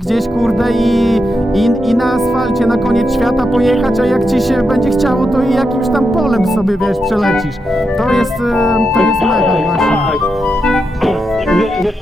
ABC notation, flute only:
X:1
M:4/4
L:1/16
Q:1/4=143
K:G
V:1 name="Flute"
z16 | z16 | z16 | z12 f a3 |
b2 a2 g f3 e2 d2 c2 e2 | a12 a c'3 | d'2 b2 a g3 f2 e2 d2 f2 |]